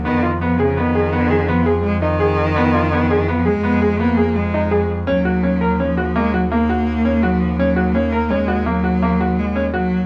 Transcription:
<<
  \new Staff \with { instrumentName = "Grand piano" } { \time 7/4 \key ees \minor \tempo 4 = 167 ces'8 f'8 ces'8 aes'8 ces'8 aes'8 ces'8 aes'8 ces'8 aes'4 ees'8 aes'4 | ces'8 f'8 ces'8 aes'8 ces'8 aes'8 ces'8 aes'8 ces'8 aes'4 ees'8 aes'4 | des'8 ges'8 des'8 bes'8 des'8 ges'8 bes8 ges'8 bes8 ges'4 des'8 ges'4 | des'8 ges'8 des'8 bes'8 des'8 ges'8 bes8 ges'8 bes8 ges'4 des'8 ges'4 | }
  \new Staff \with { instrumentName = "Cello" } { \clef bass \time 7/4 \key ees \minor ees4 f8 des8 ees2 f4 aes8 ees4.~ | ees2 f8 aes4. bes4 aes4. r8 | ges2 f4 aes8 ges8 bes2 ges8 f8 | ges4 bes4 aes4 ges2 aes4 ges4 | }
  \new Staff \with { instrumentName = "Double bass" } { \clef bass \time 7/4 \key ees \minor f,1.~ f,4~ | f,1.~ f,4 | ees,1.~ ees,4~ | ees,1.~ ees,4 | }
>>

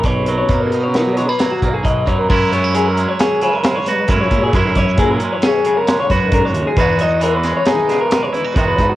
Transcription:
<<
  \new Staff \with { instrumentName = "Clean electric guitar" } { \time 5/4 \key fis \mixolydian \tempo 4 = 134 cis''8 ais'16 cis''8 ais'8 cis''16 ais'8 cis''16 b'8 fis'8 gis'16 dis''8 cis''16 ais'16 | ais'8 cis''8 gis'16 ais'8 cis''16 gis'8 gis'16 ais'8 cis''16 b'8 ais'16 cis''8 gis'16 | ais'8 cis''8 gis'16 ais'8 cis''16 gis'8 gis'16 ais'8 cis''16 b'8 ais'16 cis''8 gis'16 | b'8 dis''8 ais'16 b'8 cis''16 gis'8 gis'16 ais'8 cis''16 b'8 ais'16 b'8 fis'16 | }
  \new Staff \with { instrumentName = "Clean electric guitar" } { \clef bass \time 5/4 \key fis \mixolydian << { r4 ais8 dis'4 gis16 ais8. ais4. | <gis cis' e'>8 b16 cis'8. gis8 cis'4 gis8 fis'8 <gis cis' e'>8 cis'8 | <gis cis' e'>8 cis'4 gis8 cis'4 gis8 fis'4. | <gis dis' fis'>8 dis'4 gis8 dis'4 gis8 e'16 fis'16 <gis dis' fis'>8 dis'8 | } \\ { b,8 fis4. fis4 fis4 b,8 fis8 | fis,4 fis4. cis4. fis,4 | fis,4 fis4. cis4. gis,8 fis,8 | e,4 e4. b,4. e,4 | } >> }
  \new Staff \with { instrumentName = "Picked electric bass" } { \clef bass \time 5/4 \key fis \mixolydian b,,4 b,2 r8 b,,8 b,,8 fis,8 | fis,2 r2 fis,8 ais,8 | fis,8 fis,8 ais,8 r2 fis,8 fis,8 dis,16 r16 | e,2 r2 e,8 gis,8 | }
  \new DrumStaff \with { instrumentName = "Drums" } \drummode { \time 5/4 <hh bd>8 hh8 <hh bd>8 hh8 <hh sn>8 hh8 <hh sn>8 <hh bd>8 <hh bd>8 <hh bd>8 | <cymc bd>8 hh8 hh8 hh8 <hh sn>8 hh8 <hh sn>8 <hh sn>8 <hh bd>8 <hh bd>8 | <hh bd>8 <hh bd sn>8 <hh bd>8 hh8 <hh sn>8 hh8 <hh sn>8 <hh bd sn>8 <hh bd>8 hh8 | <hh bd>8 hh8 hh8 <hh sn>8 <hh sn>8 <hh sn>8 <hh sn>8 hh8 <hh bd>8 <hh bd>8 | }
>>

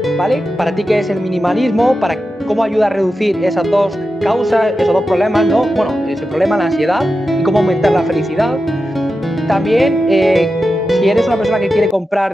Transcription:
\new Staff \with { instrumentName = "Nylon-string guitar" } { \time 3/4 \key a \major \tempo 4 = 107 << { b'8 a'16 fis'16 gis'8 fis'8 e'8 d'8 | d'4 cis'4. e'8 | \key cis \minor gis'8 fis'8 gis'8 a'8 gis'8 fis'8 | e'16 cis'16 dis'16 b16 cis'8 dis'16 fis'16 e'8 dis'8 |
fis'8 e'8 fis'8 gis'16 e'16 fis'8 e'8 | dis'8 cis'16 a16 b16 dis'16 cis'16 dis'16 e'8. gis'16 | \key e \mixolydian b'8 a'8 b'8 cis''16 a'16 b'8 a'8 | } \\ { d8 e8 fis8 d8 e8 gis8 | a8 b8 a8 gis8 fis8 e8 | e4 gis4 b4 | gis2. |
cis4 e4 dis4 | cis4 e4 gis4 | e4 fis4 e4 | } >> }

